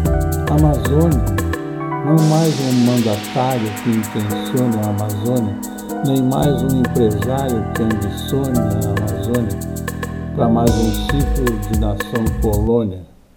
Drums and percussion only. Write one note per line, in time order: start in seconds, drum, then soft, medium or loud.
0.05 kick loud
0.05 shaker medium
0.21 shaker soft
0.32 shaker medium
0.47 cross-stick loud
0.47 shaker soft
0.58 kick loud
0.58 shaker medium
0.74 shaker medium
0.85 cross-stick medium
0.85 shaker medium
1.01 shaker medium
1.12 kick loud
1.12 shaker medium
1.27 shaker medium
1.38 cross-stick loud
1.38 shaker medium
1.53 cross-stick medium
1.53 shaker medium
2.18 shaker medium
2.33 shaker soft
2.45 shaker medium
2.59 shaker soft
2.71 shaker medium
2.86 shaker medium
2.97 shaker medium
3.13 shaker medium
3.24 shaker medium
3.51 shaker medium
3.66 shaker soft
3.77 shaker medium
3.93 shaker soft
4.04 shaker medium
4.19 shaker medium
4.30 shaker medium
4.46 shaker soft
4.57 shaker medium
4.72 shaker soft
4.83 shaker medium
4.98 shaker soft
5.10 shaker medium
5.25 shaker medium
5.37 shaker medium
5.63 shaker medium
5.78 shaker soft
5.89 shaker medium
6.05 shaker soft
6.16 shaker medium
6.32 shaker medium
6.43 shaker medium
6.58 shaker soft
6.70 shaker medium
6.84 cross-stick medium
6.84 shaker soft
6.95 shaker medium
7.11 shaker medium
7.22 cross-stick medium
7.22 shaker medium
7.38 shaker medium
7.49 shaker medium
7.75 cross-stick medium
7.75 shaker medium
7.91 cross-stick medium
7.91 shaker soft
8.02 shaker medium
8.18 shaker soft
8.28 shaker medium
8.44 shaker medium
8.55 shaker medium
8.70 shaker soft
8.82 shaker medium
8.97 cross-stick medium
8.97 shaker soft
9.08 shaker medium
9.23 shaker medium
9.34 cross-stick medium
9.34 shaker medium
9.50 shaker medium
9.61 shaker medium
9.76 shaker medium
9.88 cross-stick medium
9.88 shaker medium
10.03 cross-stick medium
10.03 shaker soft
10.67 kick loud
10.67 crash loud
10.67 shaker medium
10.83 shaker medium
10.94 shaker medium
11.09 cross-stick loud
11.09 shaker soft
11.20 kick loud
11.20 shaker medium
11.36 shaker medium
11.47 cross-stick loud
11.47 shaker medium
11.63 shaker medium
11.73 kick loud
11.73 shaker medium
12.00 cross-stick loud
12.00 shaker medium
12.15 cross-stick medium
12.15 shaker medium
12.26 kick loud
12.26 shaker medium
12.42 shaker medium
12.53 shaker medium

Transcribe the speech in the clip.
Amazônia, não mais um mandatário que intencione a Amazônia, nem mais um empresário que ambicione a Amazônia para mais um ciclo de nação colônia,